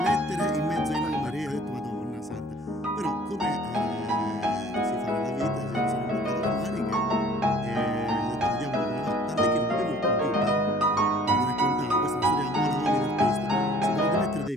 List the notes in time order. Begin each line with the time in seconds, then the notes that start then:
Already playing: C#2 E3 A#3 A#5
0.06 D#2 G#5
0.39 G#3 B3 D#4 D#5
0.76 D#2 A#3 C#4 D#4 G5
0.94 A#5
1.13 G#1 G#5
1.53 G#3 B3 D#4
1.92 G#3 B3 D#4
2.30 D#2
2.67 G#3 B3 D#4
2.84 B5 D#6
3.03 G#3 B3 D#4 G#5 B5
3.40 E1 E2 F#5 A#5
3.75 G#3 B3 E4 E5 G#5
4.09 G#3 B3 E4 G#5 B5
4.43 B1 B2 E5 G#5
4.74 G#3 B3 E4 D#5 F#5
5.07 G#3 B3 E4 B4 E5
5.40 C#1 C#2 C#5 E5
5.75 G#3 A#3 E4 D#5 F#5
6.09 G#3 A#3 E4 C#5 E5
6.25 B4 D#5
6.43 C#1 C#2 C#5 E5
6.78 G#3 A#3 E4
6.92 A#5 C#6
7.10 G#3 A#3 E4 E5 A#5
7.42 C#1 C#2 E5 G#5
7.75 A#3 D#4 D#5 G5
8.08 A#3 D#4 G5 A#5
8.41 B1 B2 D#5 G#5
8.73 G#3 B3 D#4 B4 E5
9.06 G#3 B3 D#4 B4 D#5
9.37 A#1 A#2 A#4 D#5
9.70 G3 C#4 C#5 F5
10.02 G3 C#4 C5 D#5
10.19 A#4 C#5
10.34 G#1 G#2 D#5
10.41 E5
10.47 B4 D#5
10.67 G#3 B3 D#4
10.81 B5 D#6
10.97 G#3 B3 D#4 A#5 C#6
11.27 B1 B2 F#5 B5
11.58 F#3 B3 D#4 F#5 B5
11.90 F#3 B3 D#4 B5 D#6
12.22 B1 B2 G#5 B5
12.54 D#3 G#3 D#4 F#5 A#5
12.86 D#3 G#3 D#4 D#5 G#5
13.19 C#1 C#2 E5 G#5
13.49 E3 G#3 C#4 F#5 A#5
13.82 E3 G#3 C#4 E5 G#5
13.98 B4 D#5
14.14 C#1 C#2 C#5 E5